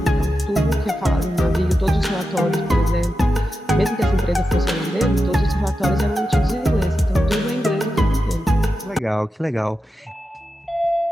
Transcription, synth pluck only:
0, 0, Header, 1, 2, 480
1, 0, Start_track
1, 0, Tempo, 659341
1, 47, Time_signature, 4, 2, 24, 8
1, 6544, End_track
2, 0, Start_track
2, 0, Title_t, "Synth pluck"
2, 0, Program_c, 0, 84
2, 47, Note_on_c, 0, 80, 105
2, 243, Note_off_c, 0, 80, 0
2, 408, Note_on_c, 0, 75, 84
2, 506, Note_off_c, 0, 75, 0
2, 647, Note_on_c, 0, 77, 87
2, 745, Note_off_c, 0, 77, 0
2, 768, Note_on_c, 0, 75, 82
2, 865, Note_off_c, 0, 75, 0
2, 1007, Note_on_c, 0, 75, 84
2, 1105, Note_off_c, 0, 75, 0
2, 1367, Note_on_c, 0, 79, 83
2, 1465, Note_off_c, 0, 79, 0
2, 1728, Note_on_c, 0, 77, 89
2, 1826, Note_off_c, 0, 77, 0
2, 1967, Note_on_c, 0, 83, 100
2, 2163, Note_off_c, 0, 83, 0
2, 2325, Note_on_c, 0, 80, 75
2, 2424, Note_off_c, 0, 80, 0
2, 2687, Note_on_c, 0, 78, 83
2, 2785, Note_off_c, 0, 78, 0
2, 2808, Note_on_c, 0, 80, 80
2, 2906, Note_off_c, 0, 80, 0
2, 2928, Note_on_c, 0, 77, 88
2, 3026, Note_off_c, 0, 77, 0
2, 3168, Note_on_c, 0, 78, 87
2, 3266, Note_off_c, 0, 78, 0
2, 3888, Note_on_c, 0, 80, 106
2, 4084, Note_off_c, 0, 80, 0
2, 4249, Note_on_c, 0, 77, 88
2, 4346, Note_off_c, 0, 77, 0
2, 4488, Note_on_c, 0, 78, 84
2, 4586, Note_off_c, 0, 78, 0
2, 4609, Note_on_c, 0, 77, 81
2, 4706, Note_off_c, 0, 77, 0
2, 4849, Note_on_c, 0, 75, 83
2, 4946, Note_off_c, 0, 75, 0
2, 5208, Note_on_c, 0, 73, 81
2, 5306, Note_off_c, 0, 73, 0
2, 5568, Note_on_c, 0, 75, 83
2, 5666, Note_off_c, 0, 75, 0
2, 5807, Note_on_c, 0, 83, 99
2, 6003, Note_off_c, 0, 83, 0
2, 6167, Note_on_c, 0, 80, 79
2, 6265, Note_off_c, 0, 80, 0
2, 6544, End_track
0, 0, End_of_file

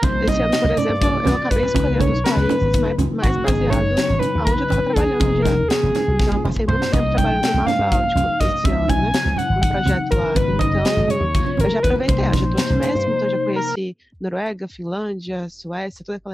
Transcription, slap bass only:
0, 0, Header, 1, 3, 480
1, 0, Start_track
1, 0, Tempo, 491803
1, 33, Time_signature, 7, 3, 24, 8
1, 13427, End_track
2, 0, Start_track
2, 0, Title_t, "Slap bass"
2, 0, Program_c, 0, 36
2, 30, Note_on_c, 0, 36, 88
2, 383, Note_off_c, 0, 36, 0
2, 383, Note_on_c, 0, 34, 74
2, 480, Note_off_c, 0, 34, 0
2, 625, Note_on_c, 0, 36, 65
2, 722, Note_off_c, 0, 36, 0
2, 872, Note_on_c, 0, 43, 71
2, 1059, Note_off_c, 0, 43, 0
2, 1233, Note_on_c, 0, 36, 66
2, 1327, Note_off_c, 0, 36, 0
2, 1476, Note_on_c, 0, 43, 80
2, 1569, Note_off_c, 0, 43, 0
2, 1715, Note_on_c, 0, 37, 84
2, 2073, Note_off_c, 0, 37, 0
2, 2073, Note_on_c, 0, 35, 70
2, 2168, Note_off_c, 0, 35, 0
2, 2312, Note_on_c, 0, 37, 65
2, 2407, Note_off_c, 0, 37, 0
2, 2550, Note_on_c, 0, 32, 71
2, 2739, Note_off_c, 0, 32, 0
2, 2910, Note_on_c, 0, 37, 61
2, 3006, Note_off_c, 0, 37, 0
2, 3158, Note_on_c, 0, 32, 88
2, 3252, Note_off_c, 0, 32, 0
2, 3399, Note_on_c, 0, 32, 89
2, 3750, Note_off_c, 0, 32, 0
2, 3750, Note_on_c, 0, 30, 76
2, 3847, Note_off_c, 0, 30, 0
2, 3998, Note_on_c, 0, 32, 72
2, 4092, Note_off_c, 0, 32, 0
2, 4245, Note_on_c, 0, 39, 76
2, 4429, Note_off_c, 0, 39, 0
2, 4602, Note_on_c, 0, 32, 69
2, 4694, Note_off_c, 0, 32, 0
2, 4847, Note_on_c, 0, 39, 86
2, 4938, Note_off_c, 0, 39, 0
2, 5082, Note_on_c, 0, 29, 83
2, 5455, Note_on_c, 0, 39, 67
2, 5470, Note_off_c, 0, 29, 0
2, 5543, Note_off_c, 0, 39, 0
2, 5692, Note_on_c, 0, 29, 70
2, 5781, Note_off_c, 0, 29, 0
2, 5933, Note_on_c, 0, 36, 73
2, 6114, Note_off_c, 0, 36, 0
2, 6290, Note_on_c, 0, 29, 64
2, 6380, Note_off_c, 0, 29, 0
2, 6519, Note_on_c, 0, 36, 79
2, 6613, Note_off_c, 0, 36, 0
2, 6771, Note_on_c, 0, 36, 76
2, 7121, Note_off_c, 0, 36, 0
2, 7121, Note_on_c, 0, 34, 77
2, 7214, Note_off_c, 0, 34, 0
2, 7358, Note_on_c, 0, 36, 69
2, 7453, Note_off_c, 0, 36, 0
2, 7602, Note_on_c, 0, 43, 72
2, 7788, Note_off_c, 0, 43, 0
2, 7957, Note_on_c, 0, 36, 61
2, 8052, Note_off_c, 0, 36, 0
2, 8205, Note_on_c, 0, 43, 74
2, 8297, Note_off_c, 0, 43, 0
2, 8442, Note_on_c, 0, 37, 86
2, 8789, Note_off_c, 0, 37, 0
2, 8789, Note_on_c, 0, 35, 80
2, 8887, Note_off_c, 0, 35, 0
2, 9031, Note_on_c, 0, 37, 65
2, 9128, Note_off_c, 0, 37, 0
2, 9268, Note_on_c, 0, 32, 78
2, 9458, Note_off_c, 0, 32, 0
2, 9628, Note_on_c, 0, 37, 74
2, 9726, Note_off_c, 0, 37, 0
2, 9874, Note_on_c, 0, 32, 80
2, 9969, Note_off_c, 0, 32, 0
2, 10113, Note_on_c, 0, 32, 82
2, 10464, Note_off_c, 0, 32, 0
2, 10464, Note_on_c, 0, 30, 71
2, 10563, Note_off_c, 0, 30, 0
2, 10701, Note_on_c, 0, 32, 67
2, 10801, Note_off_c, 0, 32, 0
2, 10935, Note_on_c, 0, 39, 76
2, 11130, Note_off_c, 0, 39, 0
2, 11308, Note_on_c, 0, 32, 65
2, 11405, Note_off_c, 0, 32, 0
2, 11557, Note_on_c, 0, 39, 76
2, 11650, Note_off_c, 0, 39, 0
2, 11800, Note_on_c, 0, 36, 87
2, 12151, Note_off_c, 0, 36, 0
2, 12151, Note_on_c, 0, 34, 76
2, 12246, Note_off_c, 0, 34, 0
2, 12395, Note_on_c, 0, 36, 59
2, 12489, Note_off_c, 0, 36, 0
2, 12639, Note_on_c, 0, 43, 69
2, 12731, Note_off_c, 0, 43, 0
2, 13427, End_track
3, 0, Start_track
3, 0, Title_t, "Muted slap bass strokes"
3, 749, Note_on_c, 9, 29, 31
3, 847, Note_off_c, 9, 29, 0
3, 1352, Note_on_c, 9, 29, 29
3, 1450, Note_off_c, 9, 29, 0
3, 1592, Note_on_c, 9, 29, 27
3, 1689, Note_off_c, 9, 29, 0
3, 3033, Note_on_c, 9, 29, 32
3, 3131, Note_off_c, 9, 29, 0
3, 3270, Note_on_c, 9, 29, 28
3, 3367, Note_off_c, 9, 29, 0
3, 4123, Note_on_c, 9, 29, 31
3, 4221, Note_off_c, 9, 29, 0
3, 4970, Note_on_c, 9, 29, 29
3, 5067, Note_off_c, 9, 29, 0
3, 5815, Note_on_c, 9, 29, 31
3, 5913, Note_off_c, 9, 29, 0
3, 6644, Note_on_c, 9, 29, 29
3, 6742, Note_off_c, 9, 29, 0
3, 8315, Note_on_c, 9, 29, 28
3, 8412, Note_off_c, 9, 29, 0
3, 9977, Note_on_c, 9, 29, 26
3, 10074, Note_off_c, 9, 29, 0
3, 11677, Note_on_c, 9, 29, 29
3, 11775, Note_off_c, 9, 29, 0
3, 13427, End_track
0, 0, End_of_file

